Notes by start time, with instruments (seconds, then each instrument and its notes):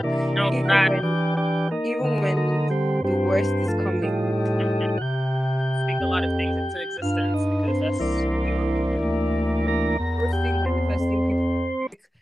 0.03 bass clarinet C3, tonewheel organ E3 A#3 D4
0.65 tonewheel organ D4 F#4
0.70 tonewheel organ G4
1.02 bass clarinet E3, tonewheel organ D4 G4
1.37 tonewheel organ D4 G4
1.71 tonewheel organ A#3 D#4
2.02 bass clarinet D3, tonewheel organ A#3 D#4
2.37 tonewheel organ A#3 D#4
2.70 tonewheel organ G3 C4
3.02 bass clarinet G2, tonewheel organ G3 C4
3.35 tonewheel organ G3 C4
3.68 tonewheel organ F3 A3
4.01 bass clarinet A2, tonewheel organ G3 A3 D#4
4.98 bass clarinet C3, tonewheel organ F#4
5.02 tonewheel organ G4
6.00 bass clarinet F2
7.00 bass clarinet G2, tonewheel organ F4
7.34 tonewheel organ D#4
7.68 tonewheel organ C4
8.00 bass clarinet C2, tonewheel organ E3 A#3 D4
8.99 bass clarinet D2
9.67 tonewheel organ E3 A#3 D4 A#4
9.99 bass clarinet E2
10.33 tonewheel organ G4
10.66 tonewheel organ C4
10.99 bass clarinet F2
11.31 tonewheel organ C4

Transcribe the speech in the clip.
No, even that, when, even when the worst is coming. mhm. speak a lot of things into existence because that's really all we can do. Roasting, manifesting people. Like,